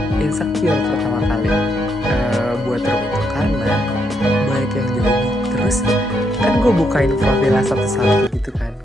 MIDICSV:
0, 0, Header, 1, 10, 480
1, 0, Start_track
1, 0, Tempo, 1090909
1, 1857, Time_signature, 4, 2, 24, 8
1, 3638, End_track
2, 0, Start_track
2, 0, Title_t, "Violin section"
2, 0, Program_c, 0, 48
2, 0, Note_on_c, 0, 83, 24
2, 0, Note_on_c, 0, 90, 24
2, 417, Note_on_c, 0, 84, 28
2, 2561, Note_off_c, 0, 90, 0
2, 2744, Note_off_c, 0, 83, 0
2, 2744, Note_off_c, 0, 84, 0
2, 2744, Note_on_c, 0, 83, 28
2, 3519, Note_off_c, 0, 83, 0
2, 3638, End_track
3, 0, Start_track
3, 0, Title_t, "Music box"
3, 0, Program_c, 1, 10
3, 651, Note_on_c, 1, 91, 30
3, 1378, Note_on_c, 1, 68, 23
3, 1378, Note_on_c, 1, 83, 34
3, 2077, Note_off_c, 1, 91, 0
3, 2800, Note_off_c, 1, 68, 0
3, 2800, Note_off_c, 1, 83, 0
3, 2818, Note_on_c, 1, 68, 24
3, 2819, Note_on_c, 1, 82, 38
3, 3638, Note_off_c, 1, 68, 0
3, 3638, Note_off_c, 1, 82, 0
3, 3638, End_track
4, 0, Start_track
4, 0, Title_t, "Violin section"
4, 0, Program_c, 2, 48
4, 0, Note_on_c, 2, 80, 34
4, 46, Note_off_c, 2, 80, 0
4, 53, Note_on_c, 2, 79, 25
4, 88, Note_off_c, 2, 79, 0
4, 297, Note_on_c, 2, 80, 36
4, 408, Note_off_c, 2, 80, 0
4, 535, Note_on_c, 2, 80, 30
4, 570, Note_off_c, 2, 80, 0
4, 657, Note_on_c, 2, 80, 38
4, 769, Note_off_c, 2, 80, 0
4, 775, Note_on_c, 2, 79, 25
4, 810, Note_off_c, 2, 79, 0
4, 892, Note_on_c, 2, 80, 39
4, 1006, Note_off_c, 2, 80, 0
4, 1009, Note_on_c, 2, 79, 29
4, 1044, Note_off_c, 2, 79, 0
4, 1249, Note_on_c, 2, 80, 42
4, 1364, Note_off_c, 2, 80, 0
4, 1372, Note_on_c, 2, 79, 29
4, 1407, Note_off_c, 2, 79, 0
4, 1495, Note_on_c, 2, 80, 29
4, 1530, Note_off_c, 2, 80, 0
4, 1615, Note_on_c, 2, 80, 38
4, 1728, Note_off_c, 2, 80, 0
4, 1737, Note_on_c, 2, 79, 36
4, 1772, Note_off_c, 2, 79, 0
4, 1857, Note_on_c, 2, 80, 34
4, 1968, Note_off_c, 2, 80, 0
4, 1979, Note_on_c, 2, 79, 26
4, 2015, Note_off_c, 2, 79, 0
4, 2216, Note_on_c, 2, 80, 43
4, 2328, Note_off_c, 2, 80, 0
4, 2455, Note_on_c, 2, 80, 33
4, 2490, Note_off_c, 2, 80, 0
4, 2571, Note_on_c, 2, 80, 43
4, 2686, Note_off_c, 2, 80, 0
4, 2695, Note_on_c, 2, 79, 31
4, 2730, Note_off_c, 2, 79, 0
4, 2814, Note_on_c, 2, 80, 44
4, 2927, Note_off_c, 2, 80, 0
4, 2935, Note_on_c, 2, 79, 35
4, 2971, Note_off_c, 2, 79, 0
4, 3172, Note_on_c, 2, 80, 39
4, 3286, Note_off_c, 2, 80, 0
4, 3292, Note_on_c, 2, 79, 36
4, 3328, Note_off_c, 2, 79, 0
4, 3414, Note_on_c, 2, 80, 40
4, 3449, Note_off_c, 2, 80, 0
4, 3529, Note_on_c, 2, 80, 51
4, 3638, Note_off_c, 2, 80, 0
4, 3638, End_track
5, 0, Start_track
5, 0, Title_t, "Violin section"
5, 0, Program_c, 3, 48
5, 0, Note_on_c, 3, 75, 37
5, 51, Note_off_c, 3, 75, 0
5, 55, Note_on_c, 3, 73, 22
5, 90, Note_off_c, 3, 73, 0
5, 298, Note_on_c, 3, 75, 35
5, 409, Note_off_c, 3, 75, 0
5, 535, Note_on_c, 3, 75, 25
5, 570, Note_off_c, 3, 75, 0
5, 653, Note_on_c, 3, 75, 35
5, 766, Note_off_c, 3, 75, 0
5, 777, Note_on_c, 3, 73, 28
5, 812, Note_off_c, 3, 73, 0
5, 892, Note_on_c, 3, 75, 37
5, 1006, Note_off_c, 3, 75, 0
5, 1012, Note_on_c, 3, 73, 30
5, 1047, Note_off_c, 3, 73, 0
5, 1256, Note_on_c, 3, 75, 40
5, 1368, Note_off_c, 3, 75, 0
5, 1375, Note_on_c, 3, 73, 31
5, 1410, Note_off_c, 3, 73, 0
5, 1497, Note_on_c, 3, 75, 27
5, 1533, Note_off_c, 3, 75, 0
5, 1623, Note_on_c, 3, 75, 38
5, 1732, Note_off_c, 3, 75, 0
5, 1741, Note_on_c, 3, 73, 30
5, 1776, Note_off_c, 3, 73, 0
5, 1865, Note_on_c, 3, 75, 43
5, 1973, Note_off_c, 3, 75, 0
5, 1981, Note_on_c, 3, 73, 25
5, 2016, Note_off_c, 3, 73, 0
5, 2217, Note_on_c, 3, 75, 45
5, 2328, Note_off_c, 3, 75, 0
5, 2465, Note_on_c, 3, 75, 27
5, 2501, Note_off_c, 3, 75, 0
5, 2581, Note_on_c, 3, 75, 43
5, 2691, Note_off_c, 3, 75, 0
5, 2698, Note_on_c, 3, 73, 34
5, 2733, Note_off_c, 3, 73, 0
5, 2826, Note_on_c, 3, 75, 42
5, 2933, Note_off_c, 3, 75, 0
5, 2945, Note_on_c, 3, 73, 34
5, 2980, Note_off_c, 3, 73, 0
5, 3184, Note_on_c, 3, 75, 45
5, 3292, Note_off_c, 3, 75, 0
5, 3304, Note_on_c, 3, 73, 39
5, 3339, Note_off_c, 3, 73, 0
5, 3417, Note_on_c, 3, 75, 30
5, 3453, Note_off_c, 3, 75, 0
5, 3544, Note_on_c, 3, 75, 44
5, 3638, Note_off_c, 3, 75, 0
5, 3638, End_track
6, 0, Start_track
6, 0, Title_t, "Viola section"
6, 0, Program_c, 4, 48
6, 0, Note_on_c, 4, 71, 33
6, 47, Note_off_c, 4, 71, 0
6, 56, Note_on_c, 4, 71, 27
6, 91, Note_off_c, 4, 71, 0
6, 290, Note_on_c, 4, 71, 30
6, 405, Note_off_c, 4, 71, 0
6, 534, Note_on_c, 4, 71, 28
6, 569, Note_off_c, 4, 71, 0
6, 656, Note_on_c, 4, 71, 35
6, 768, Note_off_c, 4, 71, 0
6, 779, Note_on_c, 4, 71, 26
6, 814, Note_off_c, 4, 71, 0
6, 897, Note_on_c, 4, 71, 39
6, 1008, Note_off_c, 4, 71, 0
6, 1019, Note_on_c, 4, 71, 26
6, 1055, Note_off_c, 4, 71, 0
6, 1255, Note_on_c, 4, 71, 42
6, 1368, Note_off_c, 4, 71, 0
6, 1373, Note_on_c, 4, 71, 31
6, 1409, Note_off_c, 4, 71, 0
6, 1497, Note_on_c, 4, 71, 26
6, 1533, Note_off_c, 4, 71, 0
6, 1614, Note_on_c, 4, 71, 39
6, 1724, Note_off_c, 4, 71, 0
6, 1730, Note_on_c, 4, 71, 30
6, 1765, Note_off_c, 4, 71, 0
6, 1855, Note_on_c, 4, 71, 36
6, 1967, Note_off_c, 4, 71, 0
6, 1979, Note_on_c, 4, 71, 26
6, 2014, Note_off_c, 4, 71, 0
6, 2219, Note_on_c, 4, 71, 39
6, 2330, Note_off_c, 4, 71, 0
6, 2461, Note_on_c, 4, 71, 32
6, 2497, Note_off_c, 4, 71, 0
6, 2583, Note_on_c, 4, 71, 43
6, 2692, Note_off_c, 4, 71, 0
6, 2699, Note_on_c, 4, 71, 31
6, 2734, Note_off_c, 4, 71, 0
6, 2820, Note_on_c, 4, 71, 39
6, 2930, Note_off_c, 4, 71, 0
6, 2942, Note_on_c, 4, 71, 34
6, 2978, Note_off_c, 4, 71, 0
6, 3183, Note_on_c, 4, 71, 46
6, 3292, Note_off_c, 4, 71, 0
6, 3305, Note_on_c, 4, 71, 41
6, 3340, Note_off_c, 4, 71, 0
6, 3418, Note_on_c, 4, 71, 37
6, 3453, Note_off_c, 4, 71, 0
6, 3543, Note_on_c, 4, 71, 41
6, 3638, Note_off_c, 4, 71, 0
6, 3638, End_track
7, 0, Start_track
7, 0, Title_t, "French horn section"
7, 0, Program_c, 5, 60
7, 0, Note_on_c, 5, 63, 47
7, 895, Note_off_c, 5, 63, 0
7, 898, Note_on_c, 5, 61, 47
7, 1857, Note_on_c, 5, 59, 54
7, 1858, Note_off_c, 5, 61, 0
7, 2799, Note_off_c, 5, 59, 0
7, 2819, Note_on_c, 5, 61, 49
7, 3058, Note_off_c, 5, 61, 0
7, 3062, Note_on_c, 5, 67, 61
7, 3638, Note_off_c, 5, 67, 0
7, 3638, End_track
8, 0, Start_track
8, 0, Title_t, "Cello section"
8, 0, Program_c, 6, 48
8, 52, Note_on_c, 6, 44, 25
8, 87, Note_off_c, 6, 44, 0
8, 291, Note_on_c, 6, 44, 38
8, 326, Note_off_c, 6, 44, 0
8, 530, Note_on_c, 6, 44, 32
8, 566, Note_off_c, 6, 44, 0
8, 649, Note_on_c, 6, 44, 36
8, 684, Note_off_c, 6, 44, 0
8, 772, Note_on_c, 6, 44, 25
8, 807, Note_off_c, 6, 44, 0
8, 891, Note_on_c, 6, 44, 38
8, 926, Note_off_c, 6, 44, 0
8, 1011, Note_on_c, 6, 44, 25
8, 1046, Note_off_c, 6, 44, 0
8, 1250, Note_on_c, 6, 44, 38
8, 1286, Note_off_c, 6, 44, 0
8, 1375, Note_on_c, 6, 44, 29
8, 1411, Note_off_c, 6, 44, 0
8, 1495, Note_on_c, 6, 44, 29
8, 1530, Note_off_c, 6, 44, 0
8, 1614, Note_on_c, 6, 44, 43
8, 1650, Note_off_c, 6, 44, 0
8, 1733, Note_on_c, 6, 44, 27
8, 1768, Note_off_c, 6, 44, 0
8, 1849, Note_on_c, 6, 44, 41
8, 1885, Note_off_c, 6, 44, 0
8, 1969, Note_on_c, 6, 44, 28
8, 2005, Note_off_c, 6, 44, 0
8, 2209, Note_on_c, 6, 44, 44
8, 2244, Note_off_c, 6, 44, 0
8, 2450, Note_on_c, 6, 44, 35
8, 2485, Note_off_c, 6, 44, 0
8, 2573, Note_on_c, 6, 44, 41
8, 2608, Note_off_c, 6, 44, 0
8, 2692, Note_on_c, 6, 44, 30
8, 2727, Note_off_c, 6, 44, 0
8, 2814, Note_on_c, 6, 44, 46
8, 2850, Note_off_c, 6, 44, 0
8, 2935, Note_on_c, 6, 44, 30
8, 2970, Note_off_c, 6, 44, 0
8, 3170, Note_on_c, 6, 44, 43
8, 3205, Note_off_c, 6, 44, 0
8, 3294, Note_on_c, 6, 44, 34
8, 3329, Note_off_c, 6, 44, 0
8, 3415, Note_on_c, 6, 44, 34
8, 3450, Note_off_c, 6, 44, 0
8, 3536, Note_on_c, 6, 44, 50
8, 3571, Note_off_c, 6, 44, 0
8, 3638, End_track
9, 0, Start_track
9, 0, Title_t, "Harp"
9, 0, Program_c, 7, 46
9, 0, Note_on_c, 7, 44, 38
9, 175, Note_on_c, 7, 56, 32
9, 408, Note_off_c, 7, 44, 0
9, 414, Note_on_c, 7, 44, 29
9, 650, Note_off_c, 7, 44, 0
9, 655, Note_on_c, 7, 44, 42
9, 891, Note_off_c, 7, 44, 0
9, 896, Note_on_c, 7, 44, 23
9, 1127, Note_off_c, 7, 44, 0
9, 1133, Note_on_c, 7, 44, 27
9, 1364, Note_off_c, 7, 44, 0
9, 1369, Note_on_c, 7, 44, 40
9, 1603, Note_off_c, 7, 56, 0
9, 1608, Note_on_c, 7, 56, 31
9, 1843, Note_off_c, 7, 44, 0
9, 1849, Note_on_c, 7, 44, 44
9, 2085, Note_off_c, 7, 56, 0
9, 2090, Note_on_c, 7, 56, 37
9, 2321, Note_off_c, 7, 44, 0
9, 2327, Note_on_c, 7, 44, 34
9, 2560, Note_off_c, 7, 44, 0
9, 2565, Note_on_c, 7, 44, 48
9, 2803, Note_off_c, 7, 44, 0
9, 2808, Note_on_c, 7, 44, 31
9, 3042, Note_off_c, 7, 44, 0
9, 3048, Note_on_c, 7, 44, 32
9, 3285, Note_off_c, 7, 44, 0
9, 3291, Note_on_c, 7, 44, 47
9, 3524, Note_off_c, 7, 56, 0
9, 3529, Note_on_c, 7, 56, 35
9, 3638, Note_off_c, 7, 44, 0
9, 3638, Note_off_c, 7, 56, 0
9, 3638, End_track
10, 0, Start_track
10, 0, Title_t, "Double bass section"
10, 0, Program_c, 8, 48
10, 654, Note_on_c, 8, 32, 38
10, 689, Note_off_c, 8, 32, 0
10, 896, Note_on_c, 8, 32, 40
10, 931, Note_off_c, 8, 32, 0
10, 1376, Note_on_c, 8, 32, 26
10, 1411, Note_off_c, 8, 32, 0
10, 1614, Note_on_c, 8, 32, 44
10, 1649, Note_off_c, 8, 32, 0
10, 1857, Note_on_c, 8, 32, 42
10, 1892, Note_off_c, 8, 32, 0
10, 2578, Note_on_c, 8, 32, 46
10, 2614, Note_off_c, 8, 32, 0
10, 2817, Note_on_c, 8, 32, 45
10, 2852, Note_off_c, 8, 32, 0
10, 3298, Note_on_c, 8, 32, 35
10, 3333, Note_off_c, 8, 32, 0
10, 3537, Note_on_c, 8, 32, 49
10, 3572, Note_off_c, 8, 32, 0
10, 3638, End_track
0, 0, End_of_file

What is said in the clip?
insecure pertama kali uh, buat room itu. Karena banyak yang join nih terus kan gue bukain profilnya satu-satu gitu kan.